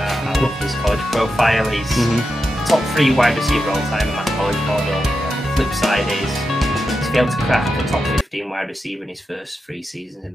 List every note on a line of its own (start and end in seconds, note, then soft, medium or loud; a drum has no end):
0.00 0.19 C#2 loud
0.00 0.35 G#2 medium
0.00 0.86 F#3 medium
0.00 0.60 B3 medium
0.00 0.10 F#4 medium
0.00 0.21 D#5 medium
0.09 0.24 D#4 medium
0.09 ride medium
0.21 0.45 C#3 medium
0.21 0.35 F#4 medium
0.21 0.34 C#5 medium
0.35 0.87 C#3 medium
0.35 1.90 F#4 medium
0.35 0.61 C#5 medium
0.35 kick loud
0.35 ride medium
0.60 0.84 C#2 medium
0.60 1.91 B3 medium
0.60 0.73 F#5 medium
0.60 ride medium
0.74 1.00 C#5 medium
0.86 0.98 C#2 medium
0.86 2.44 F#3 medium
0.86 kick medium
0.86 ride medium
0.99 1.12 F#4 medium
1.12 1.36 G#1 medium
1.12 1.38 A#2 medium
1.12 1.38 G#4 medium
1.12 snare loud
1.12 ride medium
1.39 1.63 C#2 medium
1.39 1.65 B2 medium
1.39 1.52 B4 medium
1.39 ride medium
1.53 1.79 D#5 medium
1.65 1.88 B1 medium
1.65 1.89 C#3 medium
1.65 ride medium
1.79 1.91 C#5 medium
1.89 2.14 D2 loud
1.89 3.43 D3 medium
1.89 2.25 D3 medium
1.89 2.25 F#3 medium
1.89 2.25 A3 medium
1.89 2.25 D4 medium
1.89 3.21 E4 medium
1.89 2.18 C#5 medium
1.89 kick loud
1.89 crash medium
2.17 3.52 C#4 medium
2.17 2.31 F#5 medium
2.17 ride medium
2.30 2.53 D2 medium
2.30 2.57 D5 medium
2.44 4.00 F#3 medium
2.44 kick medium
2.44 ride medium
2.55 2.67 A1 medium
2.55 2.70 G#4 medium
2.69 2.94 D3 medium
2.69 2.95 F#3 medium
2.69 2.95 A3 loud
2.69 2.95 D4 loud
2.69 2.96 A4 medium
2.69 snare loud
2.69 ride loud
2.81 2.93 D2 medium
2.95 3.44 A2 medium
2.95 3.21 D3 medium
2.95 3.21 F#3 medium
2.95 3.21 A3 medium
2.95 3.20 D4 medium
2.95 3.11 C#5 medium
2.95 ride medium
3.09 3.32 D2 loud
3.09 3.35 E5 medium
3.21 3.46 D3 medium
3.21 3.47 F#3 medium
3.21 3.47 A3 medium
3.21 3.47 D4 medium
3.21 3.45 E4 medium
3.21 ride medium
3.34 3.57 D3 medium
3.34 3.49 D5 medium
3.48 3.81 D3 medium
3.48 5.02 D3 medium
3.48 3.82 F#3 medium
3.48 3.82 A3 medium
3.48 3.82 D4 medium
3.48 4.78 E4 medium
3.48 3.74 C#5 medium
3.48 kick loud
3.48 ride medium
3.74 3.97 D2 loud
3.74 5.30 C#4 medium
3.74 3.89 F#5 medium
3.74 ride medium
3.89 4.14 D5 medium
4.00 4.11 D2 medium
4.00 5.56 F#3 medium
4.00 kick medium
4.00 ride medium
4.14 4.26 G#4 medium
4.27 4.49 A1 medium
4.27 4.50 D3 medium
4.27 4.51 F#3 medium
4.27 4.52 A3 medium
4.27 4.51 D4 loud
4.27 4.53 A4 medium
4.27 snare loud
4.27 ride medium
4.51 4.74 D2 medium
4.51 5.01 A2 medium
4.51 4.78 D3 medium
4.51 4.78 F#3 medium
4.51 4.78 A3 medium
4.51 4.77 D4 medium
4.51 4.66 C#5 medium
4.51 ride medium
4.66 4.92 E5 medium
4.77 5.01 D2 medium
4.77 5.03 D3 medium
4.77 5.04 F#3 medium
4.77 5.04 A3 medium
4.77 5.04 D4 medium
4.77 5.01 E4 medium
4.77 ride medium
4.93 5.05 D5 medium
5.04 5.27 C#2 loud
5.04 5.38 C#3 medium
5.04 5.57 C#3 medium
5.04 5.38 G#3 medium
5.04 5.38 B3 loud
5.04 5.38 F4 medium
5.04 5.31 C#5 medium
5.04 kick loud
5.04 ride medium
5.30 6.87 B3 medium
5.30 5.44 F#5 medium
5.30 ride medium
5.44 5.67 C#2 medium
5.44 5.70 C#5 medium
5.56 7.12 F#3 medium
5.56 kick medium
5.56 ride medium
5.70 5.81 G#1 medium
5.70 5.83 F#4 medium
5.82 6.06 C#3 medium
5.82 6.06 G#3 medium
5.82 6.07 B3 medium
5.82 6.07 F4 medium
5.82 6.10 G#4 medium
5.82 snare loud
5.82 ride loud
5.97 6.08 C#2 medium
6.07 6.61 G#2 medium
6.07 6.34 C#3 medium
6.07 6.34 G#3 medium
6.07 6.35 B3 medium
6.07 6.34 F4 medium
6.07 6.22 B4 medium
6.07 ride medium
6.23 6.45 C#2 loud
6.23 6.49 D#5 medium
6.35 6.60 C#3 medium
6.35 6.61 G#3 medium
6.35 6.61 B3 medium
6.35 6.61 F4 medium
6.35 6.62 F#4 medium
6.35 ride medium
6.48 6.71 C#3 medium
6.48 6.61 C#5 medium
6.61 6.95 C#3 medium
6.61 7.13 C#3 medium
6.61 6.96 G#3 medium
6.61 6.96 B3 medium
6.61 6.74 D#4 medium
6.61 6.96 F4 medium
6.61 6.88 C#5 loud
6.61 kick loud
6.61 snare medium
6.74 7.91 F#4 medium
6.74 snare medium
6.87 7.10 C#2 medium
6.87 8.18 B3 medium
6.87 7.01 F#5 medium
6.87 snare medium
7.01 7.27 C#5 medium
7.01 high tom medium
7.13 7.24 C#2 medium
7.13 8.21 F#3 medium
7.13 high tom medium
7.27 7.41 F#4 medium
7.27 mid tom medium
7.39 7.62 G#1 medium
7.39 7.64 C#3 medium
7.39 7.65 G#3 medium
7.39 7.65 B3 loud
7.39 7.65 F4 loud
7.39 7.66 G#4 medium
7.39 mid tom medium
7.54 mid tom medium
7.65 7.88 C#2 medium
7.65 8.17 G#2 medium
7.65 7.91 C#3 medium
7.65 7.92 G#3 medium
7.65 7.92 B3 medium
7.65 7.92 F4 medium
7.65 7.79 B4 medium
7.65 mid tom loud
7.79 8.04 D#5 medium
7.79 floor tom medium
7.91 8.14 C#2 medium
7.91 8.17 C#3 medium
7.91 8.18 G#3 medium
7.91 8.18 B3 medium
7.91 8.18 F4 medium
7.91 8.15 F#4 medium
7.91 floor tom loud
8.05 8.17 C#5 medium
8.05 floor tom medium
8.17 8.21 D2 loud
8.17 8.21 D3 medium